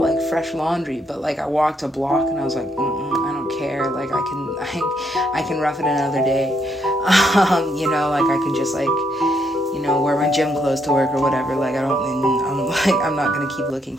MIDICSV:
0, 0, Header, 1, 2, 480
1, 0, Start_track
1, 0, Key_signature, 1, "minor"
1, 0, Tempo, 683371
1, 26, Time_signature, 6, 3, 24, 8
1, 2906, Tempo, 675676
1, 9701, End_track
2, 0, Start_track
2, 0, Title_t, "Celesta"
2, 0, Program_c, 0, 8
2, 0, Control_c, 0, 64, 127
2, 0, Note_on_c, 0, 64, 67
2, 0, Note_on_c, 0, 67, 51
2, 7, Note_on_c, 0, 71, 55
2, 18, Note_on_c, 0, 76, 92
2, 41, Control_c, 0, 64, 0
2, 142, Control_c, 0, 64, 127
2, 746, Note_off_c, 0, 76, 0
2, 1424, Note_off_c, 0, 64, 0
2, 1430, Note_off_c, 0, 67, 0
2, 1435, Note_off_c, 0, 71, 0
2, 1473, Note_on_c, 0, 79, 108
2, 1475, Note_on_c, 0, 64, 71
2, 1482, Note_on_c, 0, 76, 76
2, 1486, Control_c, 0, 64, 0
2, 1605, Control_c, 0, 64, 127
2, 1706, Note_off_c, 0, 64, 0
2, 1712, Note_on_c, 0, 67, 54
2, 1715, Note_on_c, 0, 71, 57
2, 1928, Note_off_c, 0, 67, 0
2, 1928, Note_off_c, 0, 76, 0
2, 1929, Note_off_c, 0, 71, 0
2, 1949, Note_off_c, 0, 79, 0
2, 1949, Note_on_c, 0, 67, 56
2, 1950, Note_on_c, 0, 83, 98
2, 1951, Note_on_c, 0, 71, 58
2, 1957, Note_on_c, 0, 79, 79
2, 2165, Note_off_c, 0, 67, 0
2, 2166, Note_off_c, 0, 71, 0
2, 2177, Note_off_c, 0, 79, 0
2, 2187, Note_on_c, 0, 86, 107
2, 2188, Note_on_c, 0, 64, 56
2, 2189, Note_off_c, 0, 83, 0
2, 2196, Note_on_c, 0, 83, 87
2, 2420, Note_off_c, 0, 64, 0
2, 2426, Note_on_c, 0, 67, 56
2, 2430, Note_on_c, 0, 71, 57
2, 2641, Note_off_c, 0, 67, 0
2, 2642, Note_off_c, 0, 83, 0
2, 2643, Note_off_c, 0, 71, 0
2, 2664, Note_on_c, 0, 67, 49
2, 2665, Note_off_c, 0, 86, 0
2, 2665, Note_on_c, 0, 88, 92
2, 2667, Note_on_c, 0, 71, 62
2, 2673, Note_on_c, 0, 84, 68
2, 2879, Note_off_c, 0, 67, 0
2, 2881, Note_off_c, 0, 71, 0
2, 2891, Note_off_c, 0, 84, 0
2, 2901, Note_on_c, 0, 66, 71
2, 2901, Note_on_c, 0, 87, 120
2, 2904, Note_off_c, 0, 88, 0
2, 2909, Note_on_c, 0, 83, 90
2, 2918, Control_c, 0, 64, 0
2, 3053, Control_c, 0, 64, 127
2, 3135, Note_off_c, 0, 66, 0
2, 3143, Note_on_c, 0, 69, 54
2, 3147, Note_on_c, 0, 71, 59
2, 3359, Note_off_c, 0, 83, 0
2, 3360, Note_off_c, 0, 69, 0
2, 3362, Note_off_c, 0, 71, 0
2, 3373, Note_off_c, 0, 87, 0
2, 3382, Note_on_c, 0, 69, 53
2, 3382, Note_on_c, 0, 87, 118
2, 3386, Note_on_c, 0, 71, 60
2, 3392, Note_on_c, 0, 83, 86
2, 3600, Note_off_c, 0, 69, 0
2, 3602, Note_off_c, 0, 71, 0
2, 3612, Note_off_c, 0, 83, 0
2, 3624, Note_off_c, 0, 87, 0
2, 3624, Note_on_c, 0, 66, 66
2, 3624, Note_on_c, 0, 83, 96
2, 3632, Note_on_c, 0, 78, 84
2, 3858, Note_off_c, 0, 66, 0
2, 3867, Note_on_c, 0, 69, 56
2, 3870, Note_on_c, 0, 71, 55
2, 4080, Note_off_c, 0, 78, 0
2, 4082, Note_off_c, 0, 69, 0
2, 4084, Note_off_c, 0, 71, 0
2, 4105, Note_off_c, 0, 83, 0
2, 4106, Note_on_c, 0, 69, 54
2, 4107, Note_on_c, 0, 81, 112
2, 4110, Note_on_c, 0, 71, 58
2, 4115, Note_on_c, 0, 78, 78
2, 4322, Note_off_c, 0, 69, 0
2, 4324, Note_off_c, 0, 71, 0
2, 4334, Note_off_c, 0, 78, 0
2, 4344, Note_on_c, 0, 79, 109
2, 4345, Note_on_c, 0, 67, 72
2, 4346, Note_off_c, 0, 81, 0
2, 4353, Note_on_c, 0, 76, 91
2, 4360, Control_c, 0, 64, 0
2, 4473, Control_c, 0, 64, 127
2, 4575, Note_off_c, 0, 67, 0
2, 4584, Note_on_c, 0, 67, 58
2, 4588, Note_on_c, 0, 71, 66
2, 4801, Note_off_c, 0, 67, 0
2, 4801, Note_off_c, 0, 76, 0
2, 4803, Note_off_c, 0, 71, 0
2, 4824, Note_on_c, 0, 83, 103
2, 4825, Note_off_c, 0, 79, 0
2, 4826, Note_on_c, 0, 67, 59
2, 4828, Note_on_c, 0, 71, 62
2, 4833, Note_on_c, 0, 79, 84
2, 5042, Note_off_c, 0, 67, 0
2, 5043, Note_off_c, 0, 71, 0
2, 5053, Note_off_c, 0, 79, 0
2, 5065, Note_off_c, 0, 83, 0
2, 5065, Note_on_c, 0, 67, 62
2, 5066, Note_on_c, 0, 86, 112
2, 5075, Note_on_c, 0, 83, 89
2, 5298, Note_off_c, 0, 67, 0
2, 5307, Note_on_c, 0, 67, 59
2, 5309, Note_on_c, 0, 71, 66
2, 5522, Note_off_c, 0, 67, 0
2, 5522, Note_off_c, 0, 83, 0
2, 5523, Note_off_c, 0, 71, 0
2, 5546, Note_off_c, 0, 86, 0
2, 5546, Note_on_c, 0, 88, 108
2, 5547, Note_on_c, 0, 67, 60
2, 5549, Note_on_c, 0, 71, 65
2, 5554, Note_on_c, 0, 84, 85
2, 5762, Note_off_c, 0, 67, 0
2, 5763, Note_off_c, 0, 71, 0
2, 5773, Note_off_c, 0, 84, 0
2, 5785, Note_off_c, 0, 88, 0
2, 5788, Note_on_c, 0, 64, 89
2, 5788, Note_on_c, 0, 86, 127
2, 5796, Control_c, 0, 64, 0
2, 5796, Note_on_c, 0, 83, 111
2, 5932, Control_c, 0, 64, 127
2, 6019, Note_off_c, 0, 64, 0
2, 6027, Note_on_c, 0, 67, 62
2, 6029, Note_on_c, 0, 71, 72
2, 6241, Note_off_c, 0, 83, 0
2, 6242, Note_off_c, 0, 67, 0
2, 6243, Note_off_c, 0, 71, 0
2, 6259, Note_off_c, 0, 86, 0
2, 6267, Note_on_c, 0, 67, 62
2, 6267, Note_on_c, 0, 86, 127
2, 6271, Note_on_c, 0, 71, 73
2, 6275, Note_on_c, 0, 83, 101
2, 6481, Note_off_c, 0, 67, 0
2, 6484, Note_off_c, 0, 71, 0
2, 6492, Note_off_c, 0, 83, 0
2, 6505, Note_off_c, 0, 86, 0
2, 6506, Note_on_c, 0, 64, 68
2, 6506, Note_on_c, 0, 83, 119
2, 6515, Note_on_c, 0, 79, 88
2, 6737, Note_off_c, 0, 64, 0
2, 6746, Note_on_c, 0, 67, 60
2, 6748, Note_on_c, 0, 71, 74
2, 6959, Note_off_c, 0, 79, 0
2, 6960, Note_off_c, 0, 67, 0
2, 6961, Note_off_c, 0, 71, 0
2, 6983, Note_off_c, 0, 83, 0
2, 6983, Note_on_c, 0, 67, 71
2, 6985, Note_on_c, 0, 81, 127
2, 6988, Note_on_c, 0, 71, 74
2, 6992, Note_on_c, 0, 78, 91
2, 7198, Note_off_c, 0, 67, 0
2, 7200, Note_off_c, 0, 71, 0
2, 7210, Note_off_c, 0, 78, 0
2, 7220, Note_on_c, 0, 78, 127
2, 7221, Note_on_c, 0, 62, 100
2, 7223, Note_off_c, 0, 81, 0
2, 7230, Note_on_c, 0, 74, 96
2, 7232, Control_c, 0, 64, 0
2, 7351, Control_c, 0, 64, 127
2, 7454, Note_off_c, 0, 62, 0
2, 7455, Note_off_c, 0, 74, 0
2, 7460, Note_on_c, 0, 69, 65
2, 7463, Note_on_c, 0, 74, 68
2, 7676, Note_off_c, 0, 69, 0
2, 7678, Note_off_c, 0, 74, 0
2, 7699, Note_on_c, 0, 69, 65
2, 7700, Note_off_c, 0, 78, 0
2, 7700, Note_on_c, 0, 81, 126
2, 7704, Note_on_c, 0, 74, 71
2, 7709, Note_on_c, 0, 78, 88
2, 7916, Note_off_c, 0, 69, 0
2, 7918, Note_off_c, 0, 74, 0
2, 7928, Note_off_c, 0, 78, 0
2, 7939, Note_on_c, 0, 62, 80
2, 7940, Note_off_c, 0, 81, 0
2, 7940, Note_on_c, 0, 84, 127
2, 7948, Note_on_c, 0, 81, 102
2, 8172, Note_off_c, 0, 62, 0
2, 8181, Note_on_c, 0, 69, 69
2, 8184, Note_on_c, 0, 74, 63
2, 8395, Note_off_c, 0, 81, 0
2, 8397, Note_off_c, 0, 69, 0
2, 8398, Note_off_c, 0, 74, 0
2, 8419, Note_on_c, 0, 69, 69
2, 8419, Note_on_c, 0, 86, 108
2, 8420, Note_off_c, 0, 84, 0
2, 8421, Note_on_c, 0, 74, 76
2, 8428, Note_on_c, 0, 83, 79
2, 8635, Note_off_c, 0, 69, 0
2, 8636, Note_off_c, 0, 74, 0
2, 8648, Note_off_c, 0, 83, 0
2, 8656, Note_on_c, 0, 67, 92
2, 8657, Note_on_c, 0, 83, 127
2, 8659, Note_off_c, 0, 86, 0
2, 8665, Note_on_c, 0, 79, 99
2, 8674, Control_c, 0, 64, 0
2, 8794, Control_c, 0, 64, 127
2, 8891, Note_off_c, 0, 67, 0
2, 8900, Note_on_c, 0, 71, 58
2, 8904, Note_on_c, 0, 74, 68
2, 9115, Note_off_c, 0, 79, 0
2, 9116, Note_off_c, 0, 71, 0
2, 9119, Note_off_c, 0, 74, 0
2, 9136, Note_on_c, 0, 86, 127
2, 9137, Note_off_c, 0, 83, 0
2, 9137, Note_on_c, 0, 71, 65
2, 9139, Note_on_c, 0, 74, 71
2, 9145, Note_on_c, 0, 83, 97
2, 9355, Note_off_c, 0, 71, 0
2, 9356, Note_off_c, 0, 74, 0
2, 9366, Note_off_c, 0, 83, 0
2, 9376, Note_off_c, 0, 86, 0
2, 9376, Note_on_c, 0, 62, 78
2, 9377, Note_on_c, 0, 90, 114
2, 9384, Note_on_c, 0, 86, 106
2, 9611, Note_off_c, 0, 62, 0
2, 9621, Note_on_c, 0, 71, 61
2, 9623, Note_on_c, 0, 74, 64
2, 9701, Note_off_c, 0, 71, 0
2, 9701, Note_off_c, 0, 74, 0
2, 9701, Note_off_c, 0, 86, 0
2, 9701, Note_off_c, 0, 90, 0
2, 9701, End_track
0, 0, End_of_file